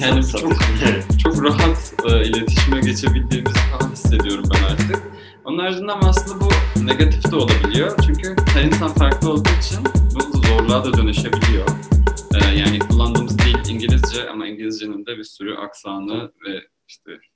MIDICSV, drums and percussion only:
0, 0, Header, 1, 2, 480
1, 0, Start_track
1, 0, Tempo, 491803
1, 114, Time_signature, 4, 2, 24, 8
1, 13935, End_track
2, 0, Start_track
2, 0, Title_t, "Drums"
2, 24, Note_on_c, 9, 69, 41
2, 108, Note_on_c, 9, 64, 79
2, 110, Note_on_c, 9, 63, 54
2, 113, Note_on_c, 9, 36, 119
2, 115, Note_on_c, 9, 37, 78
2, 120, Note_off_c, 9, 69, 0
2, 120, Note_on_c, 9, 69, 53
2, 206, Note_off_c, 9, 64, 0
2, 207, Note_off_c, 9, 63, 0
2, 211, Note_off_c, 9, 36, 0
2, 213, Note_off_c, 9, 37, 0
2, 217, Note_off_c, 9, 69, 0
2, 263, Note_on_c, 9, 69, 36
2, 360, Note_off_c, 9, 69, 0
2, 360, Note_on_c, 9, 69, 94
2, 457, Note_off_c, 9, 69, 0
2, 496, Note_on_c, 9, 36, 78
2, 499, Note_on_c, 9, 37, 90
2, 504, Note_on_c, 9, 69, 39
2, 593, Note_off_c, 9, 36, 0
2, 593, Note_on_c, 9, 36, 115
2, 596, Note_on_c, 9, 39, 101
2, 597, Note_off_c, 9, 37, 0
2, 601, Note_off_c, 9, 69, 0
2, 601, Note_on_c, 9, 69, 50
2, 690, Note_off_c, 9, 36, 0
2, 694, Note_off_c, 9, 39, 0
2, 698, Note_off_c, 9, 69, 0
2, 743, Note_on_c, 9, 69, 35
2, 830, Note_on_c, 9, 63, 105
2, 838, Note_on_c, 9, 37, 75
2, 838, Note_on_c, 9, 39, 52
2, 838, Note_on_c, 9, 45, 99
2, 841, Note_off_c, 9, 69, 0
2, 843, Note_on_c, 9, 69, 91
2, 928, Note_off_c, 9, 63, 0
2, 936, Note_off_c, 9, 37, 0
2, 936, Note_off_c, 9, 39, 0
2, 936, Note_off_c, 9, 45, 0
2, 940, Note_off_c, 9, 69, 0
2, 987, Note_on_c, 9, 69, 38
2, 1070, Note_on_c, 9, 63, 65
2, 1073, Note_on_c, 9, 36, 115
2, 1083, Note_off_c, 9, 69, 0
2, 1083, Note_on_c, 9, 69, 50
2, 1168, Note_off_c, 9, 63, 0
2, 1171, Note_off_c, 9, 36, 0
2, 1181, Note_off_c, 9, 69, 0
2, 1222, Note_on_c, 9, 37, 85
2, 1305, Note_on_c, 9, 63, 70
2, 1310, Note_on_c, 9, 64, 86
2, 1320, Note_off_c, 9, 37, 0
2, 1323, Note_on_c, 9, 69, 94
2, 1402, Note_off_c, 9, 63, 0
2, 1408, Note_off_c, 9, 64, 0
2, 1420, Note_off_c, 9, 69, 0
2, 1454, Note_on_c, 9, 63, 59
2, 1463, Note_on_c, 9, 45, 94
2, 1468, Note_on_c, 9, 69, 38
2, 1551, Note_off_c, 9, 63, 0
2, 1553, Note_on_c, 9, 36, 111
2, 1557, Note_on_c, 9, 37, 77
2, 1557, Note_on_c, 9, 39, 102
2, 1561, Note_off_c, 9, 45, 0
2, 1562, Note_off_c, 9, 69, 0
2, 1562, Note_on_c, 9, 69, 52
2, 1651, Note_off_c, 9, 36, 0
2, 1655, Note_off_c, 9, 37, 0
2, 1655, Note_off_c, 9, 39, 0
2, 1659, Note_off_c, 9, 69, 0
2, 1707, Note_on_c, 9, 69, 34
2, 1804, Note_off_c, 9, 69, 0
2, 1804, Note_on_c, 9, 69, 88
2, 1902, Note_off_c, 9, 69, 0
2, 1941, Note_on_c, 9, 37, 89
2, 1945, Note_on_c, 9, 69, 37
2, 2032, Note_on_c, 9, 36, 117
2, 2033, Note_on_c, 9, 63, 57
2, 2038, Note_off_c, 9, 37, 0
2, 2038, Note_on_c, 9, 64, 89
2, 2042, Note_off_c, 9, 69, 0
2, 2042, Note_on_c, 9, 69, 49
2, 2130, Note_off_c, 9, 36, 0
2, 2131, Note_off_c, 9, 63, 0
2, 2136, Note_off_c, 9, 64, 0
2, 2140, Note_off_c, 9, 69, 0
2, 2185, Note_on_c, 9, 69, 36
2, 2277, Note_on_c, 9, 37, 75
2, 2281, Note_off_c, 9, 69, 0
2, 2281, Note_on_c, 9, 69, 92
2, 2374, Note_off_c, 9, 37, 0
2, 2379, Note_off_c, 9, 69, 0
2, 2416, Note_on_c, 9, 36, 75
2, 2425, Note_on_c, 9, 69, 38
2, 2512, Note_off_c, 9, 36, 0
2, 2512, Note_on_c, 9, 36, 123
2, 2516, Note_on_c, 9, 39, 107
2, 2520, Note_off_c, 9, 69, 0
2, 2520, Note_on_c, 9, 69, 49
2, 2610, Note_off_c, 9, 36, 0
2, 2613, Note_off_c, 9, 39, 0
2, 2618, Note_off_c, 9, 69, 0
2, 2656, Note_on_c, 9, 37, 91
2, 2754, Note_off_c, 9, 37, 0
2, 2754, Note_on_c, 9, 45, 102
2, 2755, Note_on_c, 9, 63, 99
2, 2758, Note_on_c, 9, 69, 93
2, 2851, Note_off_c, 9, 45, 0
2, 2853, Note_off_c, 9, 63, 0
2, 2856, Note_off_c, 9, 69, 0
2, 2901, Note_on_c, 9, 69, 37
2, 2991, Note_on_c, 9, 36, 120
2, 2993, Note_on_c, 9, 63, 67
2, 2994, Note_on_c, 9, 37, 78
2, 2994, Note_on_c, 9, 45, 84
2, 2999, Note_off_c, 9, 69, 0
2, 2999, Note_on_c, 9, 69, 52
2, 3089, Note_off_c, 9, 36, 0
2, 3091, Note_off_c, 9, 37, 0
2, 3091, Note_off_c, 9, 45, 0
2, 3091, Note_off_c, 9, 63, 0
2, 3096, Note_off_c, 9, 69, 0
2, 3233, Note_on_c, 9, 64, 95
2, 3235, Note_on_c, 9, 69, 93
2, 3239, Note_on_c, 9, 63, 64
2, 3331, Note_off_c, 9, 64, 0
2, 3333, Note_off_c, 9, 69, 0
2, 3336, Note_off_c, 9, 63, 0
2, 3376, Note_on_c, 9, 37, 89
2, 3376, Note_on_c, 9, 45, 98
2, 3380, Note_on_c, 9, 69, 35
2, 3471, Note_on_c, 9, 36, 115
2, 3473, Note_off_c, 9, 37, 0
2, 3473, Note_off_c, 9, 45, 0
2, 3473, Note_on_c, 9, 39, 105
2, 3478, Note_off_c, 9, 69, 0
2, 3478, Note_on_c, 9, 69, 51
2, 3569, Note_off_c, 9, 36, 0
2, 3571, Note_off_c, 9, 39, 0
2, 3576, Note_off_c, 9, 69, 0
2, 3712, Note_on_c, 9, 37, 76
2, 3715, Note_on_c, 9, 64, 84
2, 3717, Note_on_c, 9, 69, 91
2, 3725, Note_on_c, 9, 63, 57
2, 3810, Note_off_c, 9, 37, 0
2, 3812, Note_off_c, 9, 64, 0
2, 3814, Note_off_c, 9, 69, 0
2, 3822, Note_off_c, 9, 63, 0
2, 3859, Note_on_c, 9, 69, 37
2, 3951, Note_on_c, 9, 36, 121
2, 3957, Note_off_c, 9, 69, 0
2, 3957, Note_on_c, 9, 69, 50
2, 3962, Note_on_c, 9, 63, 54
2, 3963, Note_on_c, 9, 64, 97
2, 4049, Note_off_c, 9, 36, 0
2, 4054, Note_off_c, 9, 69, 0
2, 4060, Note_off_c, 9, 63, 0
2, 4061, Note_off_c, 9, 64, 0
2, 4095, Note_on_c, 9, 37, 95
2, 4099, Note_on_c, 9, 69, 35
2, 4192, Note_off_c, 9, 37, 0
2, 4196, Note_off_c, 9, 69, 0
2, 4196, Note_on_c, 9, 69, 89
2, 4293, Note_off_c, 9, 69, 0
2, 4335, Note_on_c, 9, 36, 79
2, 4341, Note_on_c, 9, 69, 39
2, 4431, Note_off_c, 9, 36, 0
2, 4431, Note_on_c, 9, 36, 118
2, 4435, Note_on_c, 9, 37, 81
2, 4435, Note_on_c, 9, 39, 109
2, 4439, Note_off_c, 9, 69, 0
2, 4440, Note_on_c, 9, 69, 51
2, 4529, Note_off_c, 9, 36, 0
2, 4533, Note_off_c, 9, 37, 0
2, 4533, Note_off_c, 9, 39, 0
2, 4538, Note_off_c, 9, 69, 0
2, 4576, Note_on_c, 9, 64, 85
2, 4580, Note_on_c, 9, 69, 35
2, 4674, Note_off_c, 9, 64, 0
2, 4675, Note_on_c, 9, 39, 54
2, 4675, Note_on_c, 9, 45, 99
2, 4675, Note_on_c, 9, 63, 94
2, 4678, Note_off_c, 9, 69, 0
2, 4680, Note_on_c, 9, 69, 95
2, 4772, Note_off_c, 9, 39, 0
2, 4772, Note_off_c, 9, 45, 0
2, 4773, Note_off_c, 9, 63, 0
2, 4777, Note_off_c, 9, 69, 0
2, 4820, Note_on_c, 9, 37, 94
2, 4824, Note_on_c, 9, 69, 37
2, 4917, Note_off_c, 9, 37, 0
2, 4922, Note_off_c, 9, 69, 0
2, 5874, Note_on_c, 9, 36, 124
2, 5875, Note_on_c, 9, 63, 63
2, 5877, Note_on_c, 9, 64, 92
2, 5880, Note_on_c, 9, 69, 51
2, 5971, Note_off_c, 9, 36, 0
2, 5973, Note_off_c, 9, 63, 0
2, 5975, Note_off_c, 9, 64, 0
2, 5977, Note_off_c, 9, 69, 0
2, 6019, Note_on_c, 9, 37, 97
2, 6024, Note_on_c, 9, 69, 36
2, 6117, Note_off_c, 9, 37, 0
2, 6121, Note_off_c, 9, 69, 0
2, 6121, Note_on_c, 9, 69, 97
2, 6218, Note_off_c, 9, 69, 0
2, 6257, Note_on_c, 9, 36, 80
2, 6267, Note_on_c, 9, 69, 41
2, 6353, Note_off_c, 9, 36, 0
2, 6353, Note_on_c, 9, 36, 121
2, 6356, Note_on_c, 9, 37, 85
2, 6356, Note_on_c, 9, 39, 105
2, 6361, Note_off_c, 9, 69, 0
2, 6361, Note_on_c, 9, 69, 55
2, 6451, Note_off_c, 9, 36, 0
2, 6454, Note_off_c, 9, 37, 0
2, 6454, Note_off_c, 9, 39, 0
2, 6459, Note_off_c, 9, 69, 0
2, 6593, Note_on_c, 9, 45, 97
2, 6595, Note_on_c, 9, 63, 96
2, 6598, Note_on_c, 9, 69, 94
2, 6691, Note_off_c, 9, 45, 0
2, 6692, Note_off_c, 9, 63, 0
2, 6696, Note_off_c, 9, 69, 0
2, 6739, Note_on_c, 9, 37, 101
2, 6743, Note_on_c, 9, 69, 41
2, 6833, Note_on_c, 9, 36, 121
2, 6834, Note_on_c, 9, 45, 83
2, 6835, Note_on_c, 9, 63, 64
2, 6836, Note_off_c, 9, 37, 0
2, 6839, Note_off_c, 9, 69, 0
2, 6839, Note_on_c, 9, 69, 54
2, 6931, Note_off_c, 9, 36, 0
2, 6932, Note_off_c, 9, 45, 0
2, 6932, Note_off_c, 9, 63, 0
2, 6936, Note_off_c, 9, 69, 0
2, 7073, Note_on_c, 9, 37, 90
2, 7077, Note_on_c, 9, 69, 96
2, 7078, Note_on_c, 9, 64, 110
2, 7084, Note_on_c, 9, 63, 74
2, 7170, Note_off_c, 9, 37, 0
2, 7175, Note_off_c, 9, 69, 0
2, 7176, Note_off_c, 9, 64, 0
2, 7182, Note_off_c, 9, 63, 0
2, 7216, Note_on_c, 9, 45, 93
2, 7221, Note_on_c, 9, 69, 39
2, 7312, Note_on_c, 9, 39, 107
2, 7313, Note_on_c, 9, 36, 122
2, 7314, Note_off_c, 9, 45, 0
2, 7317, Note_off_c, 9, 69, 0
2, 7317, Note_on_c, 9, 69, 54
2, 7410, Note_off_c, 9, 36, 0
2, 7410, Note_off_c, 9, 39, 0
2, 7415, Note_off_c, 9, 69, 0
2, 7458, Note_on_c, 9, 37, 101
2, 7556, Note_off_c, 9, 37, 0
2, 7557, Note_on_c, 9, 63, 59
2, 7558, Note_on_c, 9, 69, 91
2, 7561, Note_on_c, 9, 64, 102
2, 7655, Note_off_c, 9, 63, 0
2, 7655, Note_off_c, 9, 69, 0
2, 7658, Note_off_c, 9, 64, 0
2, 7702, Note_on_c, 9, 69, 40
2, 7791, Note_on_c, 9, 36, 121
2, 7796, Note_on_c, 9, 64, 106
2, 7798, Note_on_c, 9, 37, 86
2, 7800, Note_off_c, 9, 69, 0
2, 7801, Note_on_c, 9, 63, 62
2, 7802, Note_on_c, 9, 69, 54
2, 7889, Note_off_c, 9, 36, 0
2, 7894, Note_off_c, 9, 64, 0
2, 7895, Note_off_c, 9, 37, 0
2, 7898, Note_off_c, 9, 63, 0
2, 7900, Note_off_c, 9, 69, 0
2, 7946, Note_on_c, 9, 69, 38
2, 8041, Note_off_c, 9, 69, 0
2, 8041, Note_on_c, 9, 69, 97
2, 8138, Note_off_c, 9, 69, 0
2, 8174, Note_on_c, 9, 36, 90
2, 8179, Note_on_c, 9, 37, 101
2, 8183, Note_on_c, 9, 69, 42
2, 8270, Note_off_c, 9, 36, 0
2, 8270, Note_on_c, 9, 36, 126
2, 8275, Note_on_c, 9, 39, 105
2, 8276, Note_off_c, 9, 37, 0
2, 8280, Note_off_c, 9, 69, 0
2, 8280, Note_on_c, 9, 69, 58
2, 8368, Note_off_c, 9, 36, 0
2, 8373, Note_off_c, 9, 39, 0
2, 8377, Note_off_c, 9, 69, 0
2, 8419, Note_on_c, 9, 64, 88
2, 8511, Note_on_c, 9, 63, 101
2, 8514, Note_on_c, 9, 37, 86
2, 8514, Note_on_c, 9, 39, 55
2, 8514, Note_on_c, 9, 45, 94
2, 8517, Note_off_c, 9, 64, 0
2, 8519, Note_on_c, 9, 69, 100
2, 8608, Note_off_c, 9, 63, 0
2, 8612, Note_off_c, 9, 37, 0
2, 8612, Note_off_c, 9, 39, 0
2, 8612, Note_off_c, 9, 45, 0
2, 8617, Note_off_c, 9, 69, 0
2, 8664, Note_on_c, 9, 69, 42
2, 8746, Note_on_c, 9, 63, 66
2, 8750, Note_on_c, 9, 36, 127
2, 8759, Note_off_c, 9, 69, 0
2, 8759, Note_on_c, 9, 69, 55
2, 8844, Note_off_c, 9, 63, 0
2, 8848, Note_off_c, 9, 36, 0
2, 8856, Note_off_c, 9, 69, 0
2, 8897, Note_on_c, 9, 37, 99
2, 8901, Note_on_c, 9, 69, 37
2, 8994, Note_off_c, 9, 37, 0
2, 8997, Note_off_c, 9, 69, 0
2, 8997, Note_on_c, 9, 63, 71
2, 8997, Note_on_c, 9, 69, 104
2, 8998, Note_on_c, 9, 64, 100
2, 9095, Note_off_c, 9, 63, 0
2, 9095, Note_off_c, 9, 69, 0
2, 9096, Note_off_c, 9, 64, 0
2, 9135, Note_on_c, 9, 45, 84
2, 9138, Note_on_c, 9, 63, 73
2, 9139, Note_on_c, 9, 69, 41
2, 9230, Note_on_c, 9, 36, 126
2, 9232, Note_off_c, 9, 45, 0
2, 9234, Note_on_c, 9, 37, 87
2, 9234, Note_on_c, 9, 39, 106
2, 9236, Note_off_c, 9, 63, 0
2, 9237, Note_off_c, 9, 69, 0
2, 9239, Note_on_c, 9, 69, 60
2, 9328, Note_off_c, 9, 36, 0
2, 9332, Note_off_c, 9, 37, 0
2, 9332, Note_off_c, 9, 39, 0
2, 9336, Note_off_c, 9, 69, 0
2, 9475, Note_on_c, 9, 45, 83
2, 9480, Note_on_c, 9, 69, 95
2, 9573, Note_off_c, 9, 45, 0
2, 9577, Note_off_c, 9, 69, 0
2, 9618, Note_on_c, 9, 37, 97
2, 9623, Note_on_c, 9, 69, 44
2, 9710, Note_on_c, 9, 36, 127
2, 9715, Note_off_c, 9, 37, 0
2, 9715, Note_on_c, 9, 63, 61
2, 9717, Note_on_c, 9, 64, 84
2, 9719, Note_off_c, 9, 69, 0
2, 9719, Note_on_c, 9, 69, 56
2, 9808, Note_off_c, 9, 36, 0
2, 9813, Note_off_c, 9, 63, 0
2, 9815, Note_off_c, 9, 64, 0
2, 9817, Note_off_c, 9, 69, 0
2, 9860, Note_on_c, 9, 69, 39
2, 9953, Note_on_c, 9, 37, 88
2, 9957, Note_off_c, 9, 69, 0
2, 9957, Note_on_c, 9, 69, 102
2, 10050, Note_off_c, 9, 37, 0
2, 10055, Note_off_c, 9, 69, 0
2, 10094, Note_on_c, 9, 36, 84
2, 10100, Note_on_c, 9, 69, 43
2, 10191, Note_off_c, 9, 36, 0
2, 10191, Note_on_c, 9, 36, 127
2, 10191, Note_on_c, 9, 39, 104
2, 10195, Note_off_c, 9, 69, 0
2, 10195, Note_on_c, 9, 69, 57
2, 10288, Note_off_c, 9, 39, 0
2, 10289, Note_off_c, 9, 36, 0
2, 10293, Note_off_c, 9, 69, 0
2, 10333, Note_on_c, 9, 37, 97
2, 10428, Note_on_c, 9, 63, 115
2, 10431, Note_off_c, 9, 37, 0
2, 10434, Note_on_c, 9, 45, 88
2, 10439, Note_on_c, 9, 69, 106
2, 10525, Note_off_c, 9, 63, 0
2, 10532, Note_off_c, 9, 45, 0
2, 10536, Note_off_c, 9, 69, 0
2, 10582, Note_on_c, 9, 69, 42
2, 10668, Note_on_c, 9, 63, 73
2, 10671, Note_on_c, 9, 36, 127
2, 10674, Note_on_c, 9, 37, 82
2, 10674, Note_on_c, 9, 45, 78
2, 10678, Note_off_c, 9, 69, 0
2, 10678, Note_on_c, 9, 69, 55
2, 10766, Note_off_c, 9, 63, 0
2, 10769, Note_off_c, 9, 36, 0
2, 10771, Note_off_c, 9, 37, 0
2, 10771, Note_off_c, 9, 45, 0
2, 10776, Note_off_c, 9, 69, 0
2, 10903, Note_on_c, 9, 64, 95
2, 10911, Note_on_c, 9, 63, 67
2, 10918, Note_on_c, 9, 69, 97
2, 11001, Note_off_c, 9, 64, 0
2, 11008, Note_off_c, 9, 63, 0
2, 11016, Note_off_c, 9, 69, 0
2, 11058, Note_on_c, 9, 37, 96
2, 11058, Note_on_c, 9, 45, 83
2, 11062, Note_on_c, 9, 69, 39
2, 11151, Note_on_c, 9, 36, 127
2, 11153, Note_on_c, 9, 39, 100
2, 11155, Note_off_c, 9, 37, 0
2, 11155, Note_off_c, 9, 45, 0
2, 11157, Note_off_c, 9, 69, 0
2, 11157, Note_on_c, 9, 69, 55
2, 11249, Note_off_c, 9, 36, 0
2, 11250, Note_off_c, 9, 39, 0
2, 11255, Note_off_c, 9, 69, 0
2, 11394, Note_on_c, 9, 37, 82
2, 11394, Note_on_c, 9, 63, 63
2, 11398, Note_on_c, 9, 64, 96
2, 11398, Note_on_c, 9, 69, 98
2, 11491, Note_off_c, 9, 37, 0
2, 11491, Note_off_c, 9, 63, 0
2, 11495, Note_off_c, 9, 64, 0
2, 11496, Note_off_c, 9, 69, 0
2, 11543, Note_on_c, 9, 69, 41
2, 11630, Note_on_c, 9, 63, 65
2, 11631, Note_on_c, 9, 36, 127
2, 11634, Note_on_c, 9, 64, 84
2, 11640, Note_off_c, 9, 69, 0
2, 11640, Note_on_c, 9, 69, 54
2, 11728, Note_off_c, 9, 63, 0
2, 11729, Note_off_c, 9, 36, 0
2, 11732, Note_off_c, 9, 64, 0
2, 11737, Note_off_c, 9, 69, 0
2, 11779, Note_on_c, 9, 37, 91
2, 11784, Note_on_c, 9, 69, 38
2, 11877, Note_off_c, 9, 37, 0
2, 11879, Note_off_c, 9, 69, 0
2, 11879, Note_on_c, 9, 69, 99
2, 11976, Note_off_c, 9, 69, 0
2, 12015, Note_on_c, 9, 36, 87
2, 12022, Note_on_c, 9, 69, 44
2, 12112, Note_off_c, 9, 36, 0
2, 12112, Note_on_c, 9, 36, 127
2, 12114, Note_on_c, 9, 37, 81
2, 12114, Note_on_c, 9, 39, 98
2, 12119, Note_off_c, 9, 69, 0
2, 12119, Note_on_c, 9, 69, 58
2, 12209, Note_off_c, 9, 36, 0
2, 12211, Note_off_c, 9, 37, 0
2, 12211, Note_off_c, 9, 39, 0
2, 12216, Note_off_c, 9, 69, 0
2, 12261, Note_on_c, 9, 64, 75
2, 12354, Note_on_c, 9, 63, 116
2, 12356, Note_on_c, 9, 39, 53
2, 12356, Note_on_c, 9, 45, 94
2, 12358, Note_off_c, 9, 64, 0
2, 12361, Note_on_c, 9, 69, 105
2, 12452, Note_off_c, 9, 63, 0
2, 12454, Note_off_c, 9, 39, 0
2, 12454, Note_off_c, 9, 45, 0
2, 12458, Note_off_c, 9, 69, 0
2, 12500, Note_on_c, 9, 37, 92
2, 12504, Note_on_c, 9, 69, 41
2, 12592, Note_on_c, 9, 36, 127
2, 12597, Note_off_c, 9, 37, 0
2, 12601, Note_on_c, 9, 63, 73
2, 12602, Note_off_c, 9, 69, 0
2, 12602, Note_on_c, 9, 69, 57
2, 12690, Note_off_c, 9, 36, 0
2, 12698, Note_off_c, 9, 63, 0
2, 12699, Note_off_c, 9, 69, 0
2, 12745, Note_on_c, 9, 69, 35
2, 12835, Note_on_c, 9, 64, 105
2, 12836, Note_on_c, 9, 37, 81
2, 12841, Note_off_c, 9, 69, 0
2, 12841, Note_on_c, 9, 69, 99
2, 12844, Note_on_c, 9, 63, 68
2, 12932, Note_off_c, 9, 64, 0
2, 12934, Note_off_c, 9, 37, 0
2, 12938, Note_off_c, 9, 69, 0
2, 12941, Note_off_c, 9, 63, 0
2, 12978, Note_on_c, 9, 45, 87
2, 12983, Note_on_c, 9, 69, 41
2, 12986, Note_on_c, 9, 63, 69
2, 13072, Note_on_c, 9, 36, 122
2, 13076, Note_off_c, 9, 45, 0
2, 13076, Note_on_c, 9, 39, 100
2, 13080, Note_off_c, 9, 69, 0
2, 13081, Note_on_c, 9, 69, 58
2, 13083, Note_off_c, 9, 63, 0
2, 13170, Note_off_c, 9, 36, 0
2, 13173, Note_off_c, 9, 39, 0
2, 13178, Note_off_c, 9, 69, 0
2, 13218, Note_on_c, 9, 37, 89
2, 13314, Note_on_c, 9, 45, 82
2, 13316, Note_off_c, 9, 37, 0
2, 13318, Note_on_c, 9, 69, 98
2, 13411, Note_off_c, 9, 45, 0
2, 13416, Note_off_c, 9, 69, 0
2, 13462, Note_on_c, 9, 69, 42
2, 13553, Note_on_c, 9, 36, 116
2, 13557, Note_on_c, 9, 63, 62
2, 13560, Note_off_c, 9, 69, 0
2, 13560, Note_on_c, 9, 69, 53
2, 13569, Note_on_c, 9, 64, 94
2, 13651, Note_off_c, 9, 36, 0
2, 13655, Note_off_c, 9, 63, 0
2, 13658, Note_off_c, 9, 69, 0
2, 13666, Note_off_c, 9, 64, 0
2, 13698, Note_on_c, 9, 37, 91
2, 13703, Note_on_c, 9, 69, 35
2, 13796, Note_off_c, 9, 37, 0
2, 13799, Note_off_c, 9, 69, 0
2, 13799, Note_on_c, 9, 69, 100
2, 13896, Note_off_c, 9, 69, 0
2, 13935, End_track
0, 0, End_of_file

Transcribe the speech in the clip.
Yani Sat- çok çok rahat e, iletişime geçebildiğimizi falan hissediyorum ben artık. Onun haricinde ama aslında bu negatif de olabiliyor. Çünkü her insan farklı olduğu için bunu da zorluğa da dönüşebiliyor. E, yani kullandığımız dil İngilizce ama İngilizcenin de bir sürü aksanı ve işte